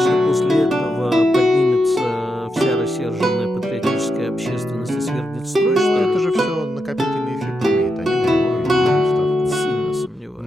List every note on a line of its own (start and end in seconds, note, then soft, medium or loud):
0.00 1.11 F#4 loud
0.05 2.57 B2 medium
0.05 2.55 F#3 soft
0.05 2.56 A3 soft
0.05 0.47 D4 medium
0.50 0.69 E4 medium
0.71 1.11 D4 medium
1.12 1.94 E4 medium
1.34 1.95 F#4 loud
1.97 2.58 A4 medium
2.56 3.19 E3 medium
2.56 3.80 B3 soft
2.56 3.80 D4 soft
2.61 3.22 G4 loud
3.20 3.62 F#3 medium
3.20 3.84 B4 medium
3.63 3.83 G3 medium
3.83 5.06 A2 medium
3.83 5.09 E3 soft
3.83 5.07 C#4 soft
3.83 5.07 G4 soft
3.83 5.10 C#5 medium
4.46 4.88 B2 medium
4.89 5.07 C#3 medium
5.07 6.97 D3 medium
5.55 5.74 G4 medium
5.76 6.37 F#4 medium
6.35 7.61 A3 medium
6.35 6.99 B4 loud
6.98 7.40 C#3 medium
6.98 7.62 A4 medium
7.41 7.61 B2 medium
7.61 8.84 A2 medium
7.61 10.07 E3 soft
7.61 7.80 G4 medium
8.06 8.67 F#4 medium
8.24 8.65 B2 medium
8.24 8.89 E4 medium
8.65 8.86 C3 medium
8.70 9.51 F#4 loud
8.86 10.07 D3 medium
8.86 10.07 A3 soft
9.52 10.07 F#4 medium